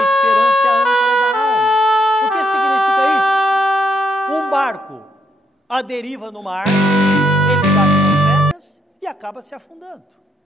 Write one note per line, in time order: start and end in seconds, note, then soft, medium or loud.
0.00 0.81 C#5 medium
0.85 1.30 B4 medium
1.34 2.27 A4 medium
2.30 4.69 G4 medium
6.66 7.12 G2 medium
6.66 7.12 D3 medium
6.66 7.13 G3 medium
6.66 7.59 B4 medium
7.14 7.58 G2 medium
7.14 7.59 D3 medium
7.63 8.09 G2 medium
7.63 8.10 D3 medium
7.63 8.10 G3 medium
7.63 8.51 D5 medium
8.12 8.51 G2 medium
8.12 8.51 D3 medium